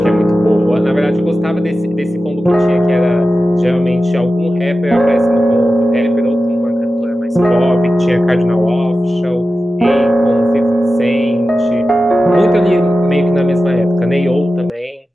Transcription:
\new Staff \with { instrumentName = "Tine electric piano" } { \time 6/8 \key f \phrygian \tempo 4. = 49 << { aes'2~ aes'8 r8 | r2. | r2. | r2. |
r2 ees''8 <aes' f''>16 <f' des''>16~ | <f' des''>16 r2 r8. | } \\ { <f aes ees'>2. | <f f' aes' ees''>2. | <bes aes' c'' des''>2. | <f f' aes' ees''>2. |
<bes aes' c'' des''>2. | <f f' aes' ees''>2. | } >> }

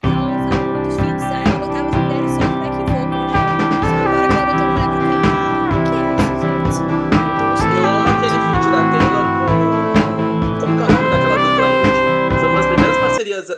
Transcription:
<<
  \new Staff \with { instrumentName = "Trumpet" } { \time 4/4 \key c \major \tempo 4 = 127 r1 | r2. g'4 | a'8 g'4. g'2 | e'2 r4 g'4 |
a'8 g'4. fis'2 | e'2 r4 c''4 | d''8 c''4. c''4 c''4 | }
  \new Staff \with { instrumentName = "Clean electric guitar" } { \time 4/4 \key c \major <c g'>8 g8 g'8 d'8 g8 g'8 g8 d'8 | <c g'>8 g8 g'8 d'8 g8 g'8 g8 d'8 | c8 g8 d'8 e'8 e8 c'16 d'16 e'8 d'8 | c8 g8 d'8 e'8 e8 d'8 e'8 d'8 |
a,8 a8 c'8 e'8 e8 c'8 e'8 c'8 | a,8 a8 c'8 e'8 e8 c'8 e'8 c8 | c8 g8 d'8 e'8 e8 d'8 e'8 d'8 | }
  \new Staff \with { instrumentName = "Steel-string acoustic guitar" } { \time 4/4 \key c \major <c e g d' e'>2 <e g d' e'>4 <e g d' e'>4 | <c e g d' e'>4 <e g d' e'>4 <e g d' e'>4 <e g d' e'>4 | <c e g d' e'>8. <g d' e'>8. <e g d' e'>8. <g d' e'>16 <e g d' e'>8 <e g d' e'>4 | <c e g d' e'>8. <g d' e'>8. <e g d' e'>8. <g d' e'>16 <e g d' e'>8 <e g d' e'>4 |
<a, e a c' e'>8. <a c' e'>8. <e a c' e'>8. <a c' e'>16 <e a c' e'>8 <e a c' e'>4 | <a, e a c' e'>8. <c' e'>8. <e a c' e'>8. <a c' e'>16 <e a c' e'>8 <e a c' e'>8 <c e g d' e'>8~ | <c e g d' e'>8. e'8. <e g d' e'>8. <g d' e'>16 <e g d' e'>8 <e g d' e'>4 | }
  \new Staff \with { instrumentName = "Picked electric bass" } { \clef bass \time 4/4 \key c \major c,8 r16 c,8 r16 c,8 c,8 c,8 c,8 c,8 | c,8 r16 c,8 r16 c,8 c,8 c,8 c,8 c,8 | c,4 c,8 c,8 c,8 c,8 d,8 b,,8 | c,4 c,8 c,8 c,8 c,8 d,8 g,,8 |
a,,4 a,,8 a,,8 a,,8 a,,8 b,,8 g,,8 | a,,4 a,,8 a,,8 a,,8 a,,8 b,,8 c,8~ | c,4 c,8 c,8 c,8 c,8 c,8 b,,8 | }
  \new DrumStaff \with { instrumentName = "Drums" } \drummode { \time 4/4 <hh bd>4 <hh bd sn>4 <hh bd>4 <hh bd sn>4 | <hh bd>4 <hh bd sn>4 <hh bd>4 <bd sn>16 sn16 sn16 sn16 | <cymc bd>8 hho8 <hh bd sn>8 hho8 <hh bd>8 hho8 <bd sn>8 hho8 | <hh bd>8 hho8 <hh bd sn>8 hho8 <hh bd>8 hho8 <hh bd sn>8 hho8 |
<hh bd>8 hho8 <hh bd sn>8 hho8 <hh bd>8 hho8 <hh bd sn>8 hho8 | <hh bd>8 hho8 <hh bd sn>8 hho8 <hh bd>8 hho8 <hh bd sn>8 <hho bd>8 | hh8 hho8 <hh bd sn>8 hho8 <hh bd>8 hho8 <bd sn>8 hho8 | }
>>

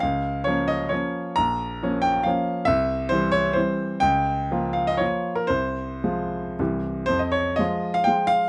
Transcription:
<<
  \new Staff \with { instrumentName = "Grand piano" } { \time 3/4 \key bes \dorian \tempo 4 = 130 f''4 des''8 ees''8 des''4 | \key f \minor bes''4. g''8 f''4 | e''4 c''8 des''8 c''4 | g''4. f''16 ees''16 des''8. bes'16 |
c''2~ c''8 r8 | c''16 ees''16 des''8 ees''8. f''16 g''8 f''8 | }
  \new Staff \with { instrumentName = "Grand piano" } { \clef bass \time 3/4 \key bes \dorian des,4 <f bes des'>4 <f bes des'>4 | \key f \minor bes,,4 <f bes des'>4 <f bes des'>4 | c,4 <e g c'>4 <e g c'>4 | des,4 <f bes f'>4 <f bes f'>4 |
c,4 <f aes f'>4 <c, e g g'>4 | f,4 <f aes f'>4 <f aes f'>4 | }
>>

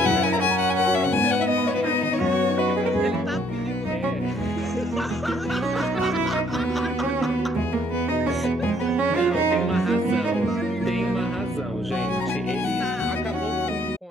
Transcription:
<<
  \new Staff \with { instrumentName = "Violin" } { \time 3/4 \key b \major \tempo 4 = 169 fis''8 gis''16 ais''16 gis''8 fis''16 gis''16 fis''8 e''16 fis''16 | gis''8 fis''16 e''16 dis''8 cis''16 b'16 dis''8 dis''16 cis''16 | cis''4 b'4 r8 e'8 | fis'8 ais'8 b'8 dis''8 cis''8 b'8 |
gis'4. ais'8 gis'8 ais'8 | b'8 cis''8 dis''8 fis''8 e''8 dis''8 | b'4. cis''8 b'8 r8 | gis'8 ais'8 b'8 dis''8 cis''8 b'8 |
gis'8 b'8 cis''8 eis''8 dis''8 eis'8 | fis'8 ais'8 b'8 dis''16 gis'16 ais'4 | ais'4 b'4 r4 | fis''8 gis''16 ais''16 gis''8 fis''16 gis''16 fis''4 |
fis''8 dis''16 e''16 fis''4 dis''4 | }
  \new Staff \with { instrumentName = "Grand piano" } { \time 3/4 \key b \major fis,16 cis'16 ais'16 cis''16 fis''16 ais''16 fis''16 cis''16 ais'16 fis'16 cis'16 cis16 | gis,16 b16 b'16 dis'16 dis''16 b''16 dis''16 b'16 dis'16 b16 dis16 b16 | fis,16 b16 b'16 dis'16 dis''16 b''16 dis''16 b'16 fis,16 ais16 cis''16 ais'16 | b,,8 dis'8 b8 fis,8 b,,8 dis'8 |
e,8 e'8 b8 b,8 e,8 e'8 | b,,8 dis'8 b8 fis,8 b,,8 dis'8 | dis,8 fis'8 b8 dis8 dis,8 fis'8 | e,8 gis'8 b8 b,8 e,8 gis'8 |
eis,8 gis'8 cis'8 eis8 eis,8 gis'8 | fis,8 <e' ais'>8 gis,8 <dis' b'>8 fis,8 <e' cis''>8 | b,,8 dis'8 fis8 fis,8 b,,8 dis'8 | b,,8 fis'8 dis'8 fis8 gis8 fis8 |
dis,8 fis'8 dis'8 fis8 gis8 fis8 | }
  \new Staff \with { instrumentName = "Cello" } { \time 3/4 \key b \major e'4 cis'2 | b2 dis'4 | fis'4 fis'8 gis'16 ais'16 gis'8 e8 | fis8 ais8 b8 dis'8 cis'8 b8 |
gis4. ais8 gis8 ais8 | b8 cis'8 dis'8 fis'8 e'8 dis'8 | b4. cis'8 b8 r8 | gis8 ais8 b8 dis'8 cis'8 b8 |
gis8 b8 cis'8 eis'8 dis'8 eis8 | fis8 ais8 b8 dis'16 gis16 ais4 | ais4 b4 r4 | cis'4 b2 |
b4 cis'4 b4 | }
>>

